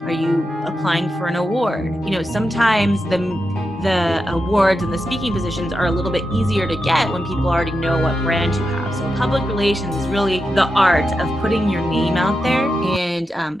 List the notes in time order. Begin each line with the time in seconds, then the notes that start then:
Already playing: C3 D#4 G4 G5
0.22 D3 D4 A#4 G#5
0.48 F4 G#4
0.67 G#4
0.74 D#3 D#4 G4 G5
1.01 D#4
1.27 A#4
1.51 G4 G5
1.78 D#2 D#3
2.03 D#4 G4 A#4
2.29 A#1 A#2 A#4 A#5
2.54 D#4 G4 A#4
2.80 G1 G2 C6
3.05 A#3 D#4 G4 A#4
3.31 G1 G2 G4 A#5
3.56 D#4 G4 A#4 G#5
3.81 F1 F2
4.06 C4 G#4 C5
4.31 C2 G#4 C6
4.56 C4 F4 G#4 C5
4.81 G#1 G#2 D6
5.05 C4 F4 C5
5.31 G#1 G#2 G#4 C6
5.56 C4 F4 C5
5.81 C2 C3 D#6
6.06 C4 G4 C5
6.31 G1 G2 G4 D6
6.56 C4 D#4 G4 C5 D#6
6.82 C2 C3 D6
7.07 C4 G#4 F5 A#5
7.32 C2 C3 G#4 C6
7.58 C4 F4 G#4 F5 G#6
7.83 C2 C3 C4 G4 G5 F6
8.09 D#4 G4 D#6
8.34 G1 G2 B3 G#4 F5 D6
8.60 F4 G#4 B5
8.86 C2 C3 C4 G4 D#5 C6
9.13 C4 A#5
9.39 G4 D#5 C6
9.65 D#4 D5 G5
9.91 C2 C3 C4 G4 D#5, triangle
10.16 C4 G4 D#5 G#5
10.42 C2 C3 C4 G4 D#5 A#5
10.67 C4 D#4 G4 D#5 G#5
10.93 D#2 D#3 C4 G4 D#5 G5
11.18 C4 D#4 G4 D#5 C6
11.42 D#2 C4 G4 C5 D#5 D#6
11.67 C4 G4 D#5 A#5
11.93 D#2 D#3 A#3 G4 D#5
12.18 A#3 D#4 G4 D#5 C6
12.42 D#2 A#3 G4 A#4 D#5 D6
12.67 A#3 G4 D#5 C6
12.93 D#5 A#5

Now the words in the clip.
Are you applying for an award? You know, sometimes the the awards and the speaking positions are a little bit easier to get when people already know what brand you have. So, public relations is really the art of putting your name out there, and um,